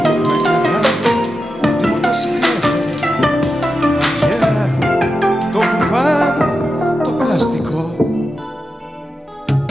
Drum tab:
CC |--------------------------------|--------------------------------|--------------------------------|--------------------------------|
HH |x---xxxxx---o---x---x---x-------|x---x---x---x---x---x---xxxx----|x---o---x---x---x---x-x-x-------|x---x---x---x---x---x---xxxx----|
CP |----------------x---x-----------|----------------x---x-----------|----------------x-------x-------|----------------x---x-----------|
BD |--------------------------------|o---o---------------o-----------|o---o---------------o---o-------|o---o---------------o-----------|

CC |--------------------------------|x-------------------------------|
HH |x---o---x---x---x---x---x-------|--------------------------------|
CP |----------------x---x-----------|--------------------------------|
BD |o---o---------------o---o-------|o-------------------------------|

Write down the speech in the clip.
με καράβι τη μοτοσικλέτα παντιέρα, το μπουφάν, το πλαστικό.